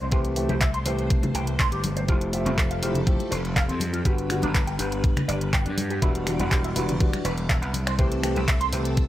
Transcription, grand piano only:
0.12 E3 A3 C4 G4
0.36 E3 A3 C4 G4
0.85 E3 A3 C4 G4
2.08 F3 A3 E4 G4
2.33 F3 A3 G4 E5
2.82 F3 A3 E4 G4
3.07 F3 A3 E4 G4
4.05 D3 G3 B3 F#4
4.30 D3 G3 B3 F#4
4.78 D3 G3 B3
6.02 E3 G3 D4 F#4
6.26 E3 G3 D4 F#4
6.76 E3 G3 D4 F#4
7.00 E3 G3 D4 F#4
7.98 E3 A3 C4 G4
8.23 E3 A3 C4 G4
8.72 E3 A3 C4 G4

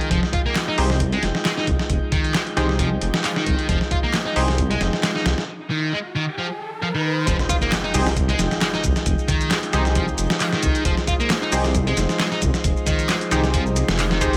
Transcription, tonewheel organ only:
Already playing: F3 G#3 D#4 G5
7.27 F3 G#3 D#4 G5
10.85 C5

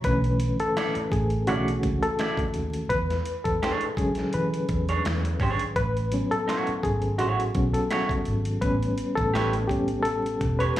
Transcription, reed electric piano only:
0.05 D3 E3 A3 C#4 B4
0.60 A4
1.12 G#4
1.47 D3 E3 A3 C#4 F#4
2.03 A4
2.89 B4
3.44 A4
3.97 D3 F#3 G#3 C#4 G#4
4.34 B4
5.76 B4
6.13 F#3 B3 C#4
6.31 A4
6.83 G#4
7.18 F#4
7.55 F#3 B3 C#4
7.74 A4
8.61 G3 B3 C#4 B4
9.15 A4
9.67 G3 B3 C#4 G4
10.03 A4
10.59 B4

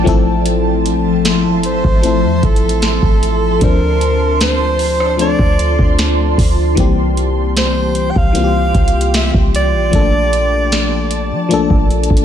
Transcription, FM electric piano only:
0.04 F3 A3 C4 E4
0.09 A4
2.01 F3 A3 C4 E4
2.06 A4
3.59 F3 C4 D4
3.64 C5
5.17 F3 A3 C4 D4
5.22 A4
6.75 E3 G3 A#3 C4
6.80 G4
8.33 E3 G3 A#3 C4
8.37 F4
8.44 G4
9.90 F3 A3 A#3 D4
9.95 A4
11.49 F3 A3 A#3 D4
11.54 A4

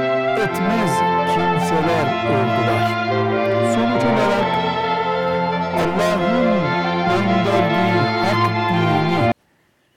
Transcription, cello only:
Already playing: C3
0.50 F2
0.96 F2
1.40 F2
1.84 A2
2.26 A2
2.68 A2
3.10 A2
3.52 A#2
3.95 C3
4.39 F2
4.84 F2
5.29 F2
5.74 F2
6.18 F2
6.62 F2
7.05 A2
7.48 A2
7.91 A2
8.33 A2
8.75 A2
9.18 A#2

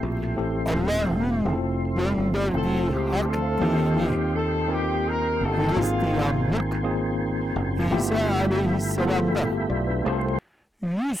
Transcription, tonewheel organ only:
Already playing: A4 E5 G5 C6
1.46 C5
3.61 G4 D#5 G5 C6
5.77 A#4 G#5
7.92 A4 E5 B5
10.07 A4 C5 C6

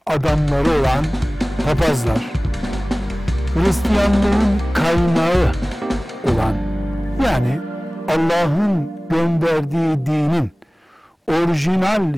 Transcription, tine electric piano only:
3.94 A#3 C4 D#4 G4
4.32 A#3 C4 D#4 G4
5.44 A#3 C4 D#4 G4
5.82 A#3 C4 D#4 G4
6.28 F3 G3 A#3 D4

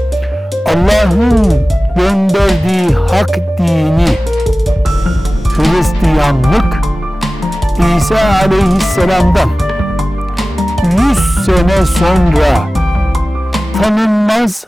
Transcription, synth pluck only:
4.86 D3
5.05 F3
5.25 D3
5.65 D3
5.85 F3
6.04 D5
6.24 D3
6.44 D3
6.64 F3
6.83 D3
7.23 D3
7.42 F3
7.62 D5
7.82 D3
8.01 D3
8.21 G3
8.41 D3
8.81 D3
9.00 G3
9.20 D5
9.40 D3
9.60 D3
9.79 G3
9.99 D3
10.38 D3
10.58 G3
10.78 D5
10.98 D3
11.17 E3
11.37 G3
11.57 E3
11.96 E3
12.16 G3
12.36 E5
12.56 E3
12.75 E3
12.95 G3
13.15 E3
13.54 E3
13.74 G3

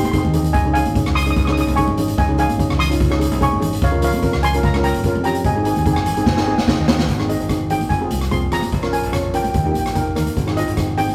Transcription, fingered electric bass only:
0.04 F1
0.24 D#2
0.54 C#2
0.86 G#1
1.07 C#2
1.36 C#2
1.67 C2
1.88 G#1
2.18 C#2
2.50 G#1
2.71 C#2
3.00 C#2
3.31 C2
3.52 G#1
3.82 C#2
4.13 F2
4.34 C#2
4.63 C#2
4.95 G1
5.15 F2
5.45 G#1
5.76 D#2
5.96 G#1
6.26 G#1
6.58 F1
6.78 D#2
7.09 G#1
7.40 G#1
7.90 F1
8.10 C2
8.51 F1
8.73 A#1
9.04 A#1
9.54 D#2
9.76 A#1
10.16 D#2
10.37 G#1
10.68 G#1

